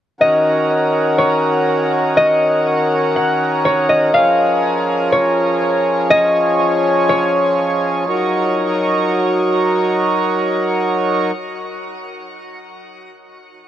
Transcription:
0.20 D#3 C#4 F#4 A#4 D#5
1.18 C#5
2.17 D#5
3.16 F#5
3.65 C#5
3.89 D#5
4.14 F3 C#4 G#4 F5
5.13 C#5
6.10 F3 C#5 D#5
7.09 C#5
8.08 F#3 D#4 A#4 C#5

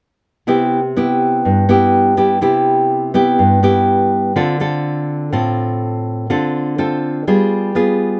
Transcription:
0.47 C3 B3 E4 G4
0.97 B3 E4 G4
1.45 G2
1.69 B3 E4 G4
2.17 B3 E4 G4
2.41 C3 B3 E4 G4
3.14 B3 E4 G4
3.39 G2
3.63 B3 E4 G4
4.36 D3 C4 F4 A4
4.60 C4 F4 A4
5.32 A2 C4 F4 A4
6.30 D3 C4 F4 A4
6.78 C4 F4 A4
7.27 G3 B3 F4 G#4
7.75 B3 F4 G#4

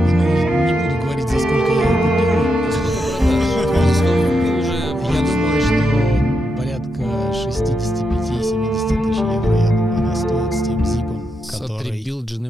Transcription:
Already playing: F2 F3 D4
0.20 D#4 A#4
0.47 D2 C4 F4
0.73 A3
1.29 D2 C4 G4
1.57 A#4
1.81 F2 A#3 F4
2.10 A#4
2.34 D4
2.38 D2 C4
3.15 G3 C4
3.21 D2 C4
3.48 A#4
3.70 D4
3.74 F2 A#3
4.01 F3 A#4
4.26 D2 C4
4.83 G3
5.07 D2 A3 C4 D4
5.37 A4
5.64 A1 A3
5.91 F3 A4
6.19 D2 C4
7.01 D2 G3 A3
7.55 A1 F3 A4
7.83 A3
8.10 D2
8.36 A3 A4
8.63 A3
8.90 D2 A3
9.17 G3
9.43 A1 F3 A4
9.71 A3
9.98 D2
10.24 A4
10.52 A3
10.79 D2 F3 D4

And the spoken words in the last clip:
Ну, не буду говорить, за сколько я ее купил. За сколько продашь? За сколько купил уже Я думаю, что порядка 65-70 тысяч евро, я думаю, она стоит с тем зипом, С который...